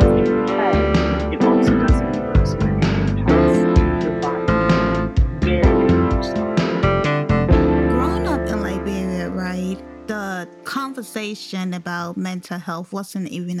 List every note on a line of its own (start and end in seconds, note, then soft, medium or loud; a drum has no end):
0.00 0.18 G1 loud
0.00 1.32 G3 medium
0.00 1.32 B3 medium
0.00 1.33 D4 medium
0.00 1.33 F4 medium
0.00 1.34 A4 medium
0.00 kick loud
0.00 closed hi-hat medium
0.00 high conga soft
0.26 closed hi-hat soft
0.26 high conga soft
0.47 1.42 G3 loud
0.47 closed hi-hat medium
0.73 1.31 D2 medium
0.73 snare soft
0.73 closed hi-hat soft
0.73 high conga medium
0.94 snare loud
0.94 closed hi-hat medium
0.94 high conga medium
1.20 closed hi-hat soft
1.20 high conga soft
1.40 3.20 G3 medium
1.40 3.20 B3 medium
1.40 3.20 C4 medium
1.40 3.21 E4 medium
1.40 3.21 A4 medium
1.40 closed hi-hat medium
1.67 1.82 A1 medium
1.67 closed hi-hat soft
1.67 high conga medium
1.88 kick loud
1.88 closed hi-hat medium
1.88 high conga soft
2.13 closed hi-hat soft
2.13 high conga soft
2.35 2.52 G1 loud
2.35 kick loud
2.35 closed hi-hat soft
2.60 3.29 G1 medium
2.60 closed hi-hat soft
2.60 high conga medium
2.82 snare loud
2.82 closed hi-hat medium
2.82 high conga soft
3.07 closed hi-hat soft
3.07 high conga soft
3.28 3.46 D2 loud
3.28 5.54 F3 medium
3.28 3.49 F3 medium
3.28 5.54 C4 medium
3.28 5.55 D4 medium
3.28 5.55 E4 medium
3.28 5.55 A4 loud
3.28 closed hi-hat medium
3.54 closed hi-hat soft
3.54 high conga medium
3.76 3.93 D2 loud
3.76 kick loud
3.76 closed hi-hat loud
3.76 high conga soft
4.01 closed hi-hat soft
4.01 high conga soft
4.22 closed hi-hat medium
4.48 5.05 A1 loud
4.48 5.04 F3 loud
4.48 closed hi-hat soft
4.48 high conga medium
4.69 snare loud
4.69 closed hi-hat loud
4.69 high conga medium
4.95 closed hi-hat soft
4.95 high conga soft
5.17 kick loud
5.17 closed hi-hat medium
5.42 5.57 D2 medium
5.42 closed hi-hat soft
5.42 high conga medium
5.62 7.42 G3 medium
5.62 7.42 C4 medium
5.62 7.42 E4 medium
5.62 7.43 F4 medium
5.62 7.43 A4 medium
5.62 kick loud
5.62 closed hi-hat loud
5.62 high conga medium
5.89 6.03 F2 loud
5.89 snare soft
5.89 closed hi-hat soft
5.89 high conga soft
6.11 kick medium
6.11 closed hi-hat soft
6.35 closed hi-hat soft
6.35 high conga medium
6.57 snare loud
6.57 closed hi-hat loud
6.57 high conga soft
6.83 6.97 F1 medium
6.83 7.00 G3 medium
6.83 closed hi-hat soft
6.83 high conga soft
7.04 7.21 D3 loud
7.04 7.20 D3 medium
7.04 closed hi-hat medium
7.29 7.44 F1 medium
7.29 7.43 D3 medium
7.29 closed hi-hat soft
7.29 high conga medium
7.48 10.28 D2 loud
7.48 11.93 F3 medium
7.48 11.94 C4 medium
7.48 11.95 D4 medium
7.48 11.96 E4 medium
7.48 kick loud
7.48 snare loud
7.48 china medium
7.53 11.97 A4 medium